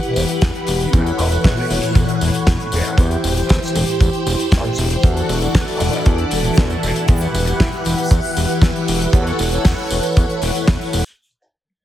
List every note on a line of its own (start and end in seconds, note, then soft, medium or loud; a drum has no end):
0.00 0.90 E3 loud
0.00 0.91 E3 medium
0.00 0.90 E4 medium
0.00 0.91 E4 medium
0.00 0.90 G4 medium
0.00 0.91 G4 medium
0.00 0.90 B4 medium
0.00 2.95 B4 medium
0.00 0.90 F#5 loud
0.00 2.94 F#5 medium
0.00 closed hi-hat soft
0.16 0.26 E1 medium
0.16 open hi-hat loud
0.16 tambourine medium
0.29 closed hi-hat medium
0.29 tambourine soft
0.41 0.51 E2 loud
0.41 kick loud
0.41 snare loud
0.41 closed hi-hat medium
0.41 tambourine soft
0.55 closed hi-hat soft
0.67 0.86 E1 medium
0.67 open hi-hat loud
0.67 tambourine medium
0.80 closed hi-hat medium
0.80 tambourine soft
0.93 1.12 E2 loud
0.93 1.29 E3 medium
0.93 2.96 E3 medium
0.93 11.05 E4 medium
0.93 1.29 E4 medium
0.93 1.29 A4 medium
0.93 2.96 C#5 medium
0.93 1.29 C#5 medium
0.93 1.29 F#5 loud
0.93 kick loud
0.93 closed hi-hat medium
0.93 tambourine soft
1.06 closed hi-hat soft
1.06 tambourine soft
1.18 1.38 E1 medium
1.18 open hi-hat loud
1.18 tambourine medium
1.32 2.95 E3 loud
1.32 2.95 E4 medium
1.32 2.96 A4 medium
1.32 2.96 C#5 medium
1.32 2.95 F#5 loud
1.32 closed hi-hat medium
1.32 tambourine soft
1.44 1.54 E2 loud
1.44 kick loud
1.44 snare loud
1.44 closed hi-hat medium
1.44 tambourine soft
1.57 open hi-hat medium
1.70 1.79 E1 medium
1.70 open hi-hat loud
1.70 tambourine medium
1.83 closed hi-hat medium
1.83 tambourine soft
1.95 2.05 E2 medium
1.95 kick loud
1.95 closed hi-hat medium
1.95 tambourine soft
2.09 closed hi-hat soft
2.21 2.31 E1 medium
2.21 open hi-hat loud
2.21 tambourine medium
2.34 closed hi-hat medium
2.34 tambourine soft
2.47 2.56 E2 loud
2.47 kick loud
2.47 snare loud
2.47 closed hi-hat medium
2.47 tambourine soft
2.60 closed hi-hat soft
2.72 2.82 E1 loud
2.72 open hi-hat loud
2.72 tambourine medium
2.85 closed hi-hat medium
2.85 tambourine soft
2.98 3.17 E2 loud
2.98 3.34 E3 medium
2.98 3.34 E4 medium
2.98 5.01 G4 medium
2.98 3.34 G4 medium
2.98 5.01 C5 medium
2.98 3.34 C5 medium
2.98 3.34 G5 loud
2.98 kick loud
2.98 closed hi-hat medium
2.98 tambourine soft
3.11 closed hi-hat soft
3.11 tambourine soft
3.24 3.43 E1 loud
3.24 open hi-hat loud
3.24 tambourine medium
3.37 5.00 E3 loud
3.37 5.00 E4 medium
3.37 5.01 G4 medium
3.37 5.01 C5 medium
3.37 5.01 G5 loud
3.37 closed hi-hat medium
3.37 tambourine soft
3.49 3.59 E2 loud
3.49 kick loud
3.49 snare loud
3.49 closed hi-hat medium
3.49 tambourine soft
3.62 closed hi-hat soft
3.75 3.85 E1 medium
3.75 open hi-hat loud
3.75 tambourine medium
3.88 closed hi-hat medium
3.88 tambourine soft
4.01 4.10 E2 medium
4.01 kick loud
4.01 closed hi-hat medium
4.01 tambourine soft
4.13 closed hi-hat soft
4.26 4.36 E1 loud
4.26 open hi-hat medium
4.26 tambourine medium
4.39 closed hi-hat medium
4.39 tambourine soft
4.52 4.61 E2 loud
4.52 kick loud
4.52 snare loud
4.52 closed hi-hat medium
4.64 closed hi-hat soft
4.78 4.96 E1 loud
4.78 open hi-hat loud
4.78 tambourine medium
4.90 closed hi-hat medium
4.90 tambourine soft
5.03 5.22 E2 loud
5.03 5.39 E3 medium
5.03 11.05 E3 medium
5.03 5.39 D4 medium
5.03 5.39 F#4 medium
5.03 5.39 A4 medium
5.03 7.07 A4 medium
5.03 7.07 D5 medium
5.03 5.39 F#5 loud
5.03 11.05 F#5 medium
5.03 kick loud
5.03 closed hi-hat medium
5.03 tambourine soft
5.17 closed hi-hat soft
5.17 tambourine soft
5.29 5.48 E1 loud
5.29 open hi-hat medium
5.29 tambourine medium
5.41 6.42 E3 loud
5.41 6.42 D4 medium
5.41 6.42 F#4 medium
5.41 6.42 A4 medium
5.41 6.42 F#5 loud
5.41 closed hi-hat medium
5.41 tambourine soft
5.55 5.64 E2 loud
5.55 kick loud
5.55 snare loud
5.55 closed hi-hat medium
5.55 tambourine soft
5.68 open hi-hat medium
5.68 tambourine soft
5.80 5.90 E1 medium
5.80 open hi-hat loud
5.80 tambourine medium
5.93 closed hi-hat medium
5.93 tambourine soft
6.05 6.25 E2 loud
6.05 kick loud
6.05 closed hi-hat medium
6.05 tambourine soft
6.18 closed hi-hat soft
6.31 6.50 E1 medium
6.31 open hi-hat loud
6.31 tambourine medium
6.44 7.06 E3 medium
6.44 7.06 D4 medium
6.44 7.06 F#4 medium
6.44 7.06 A4 medium
6.44 7.06 A5 loud
6.44 closed hi-hat medium
6.44 tambourine soft
6.57 6.76 E2 loud
6.57 kick loud
6.57 snare loud
6.57 closed hi-hat medium
6.57 tambourine soft
6.70 closed hi-hat soft
6.70 tambourine soft
6.83 6.92 E1 loud
6.83 open hi-hat loud
6.83 tambourine medium
6.95 closed hi-hat medium
6.95 tambourine soft
7.08 7.27 E2 loud
7.08 7.44 E3 medium
7.08 7.44 E4 medium
7.08 7.44 G4 medium
7.08 9.12 G4 medium
7.08 7.44 B4 medium
7.08 11.05 B4 medium
7.08 7.44 F#5 loud
7.08 kick loud
7.08 closed hi-hat medium
7.08 tambourine soft
7.21 closed hi-hat soft
7.21 tambourine soft
7.34 7.53 E1 medium
7.34 open hi-hat medium
7.34 tambourine medium
7.47 9.11 E3 loud
7.47 9.11 E4 loud
7.47 9.11 G4 medium
7.47 9.11 B4 medium
7.47 9.11 F#5 loud
7.47 closed hi-hat medium
7.47 tambourine soft
7.60 7.69 E2 loud
7.60 kick loud
7.60 snare loud
7.60 closed hi-hat medium
7.60 tambourine soft
7.72 closed hi-hat soft
7.85 7.95 E1 medium
7.85 open hi-hat loud
7.85 tambourine medium
7.98 closed hi-hat medium
7.98 tambourine soft
8.11 8.20 E2 medium
8.11 kick loud
8.11 closed hi-hat medium
8.11 tambourine soft
8.24 closed hi-hat soft
8.37 8.46 E1 loud
8.37 open hi-hat loud
8.37 tambourine medium
8.48 closed hi-hat medium
8.48 tambourine soft
8.62 8.71 E2 loud
8.62 kick loud
8.62 snare loud
8.62 closed hi-hat medium
8.62 tambourine soft
8.76 closed hi-hat soft
8.88 9.07 E1 medium
8.88 open hi-hat loud
8.88 tambourine medium
9.00 closed hi-hat medium
9.00 tambourine soft
9.13 9.32 E2 loud
9.13 9.49 E3 loud
9.13 9.49 E4 medium
9.13 9.49 A4 medium
9.13 9.49 C#5 medium
9.13 11.05 C#5 medium
9.13 9.49 F#5 loud
9.13 kick loud
9.13 closed hi-hat medium
9.13 tambourine soft
9.27 closed hi-hat soft
9.27 tambourine soft
9.39 9.58 E1 medium
9.39 open hi-hat loud
9.39 tambourine medium
9.52 11.05 E3 loud
9.52 11.05 E4 medium
9.52 11.05 A4 medium
9.52 11.05 C#5 medium
9.52 11.05 F#5 loud
9.52 closed hi-hat medium
9.52 tambourine soft
9.65 9.74 E2 loud
9.65 kick loud
9.65 snare loud
9.65 closed hi-hat medium
9.65 tambourine soft
9.78 open hi-hat medium
9.90 10.00 E1 medium
9.90 open hi-hat loud
9.90 tambourine medium
10.03 closed hi-hat medium
10.03 tambourine soft
10.17 10.26 E2 medium
10.17 kick loud
10.17 closed hi-hat medium
10.17 tambourine soft
10.30 closed hi-hat soft
10.42 10.51 E1 medium
10.42 open hi-hat loud
10.42 tambourine medium
10.55 closed hi-hat medium
10.55 tambourine soft
10.68 10.77 E2 loud
10.68 kick loud
10.68 snare loud
10.68 closed hi-hat medium
10.68 tambourine soft
10.81 closed hi-hat soft
10.93 11.03 E1 loud
10.93 open hi-hat loud
10.93 tambourine medium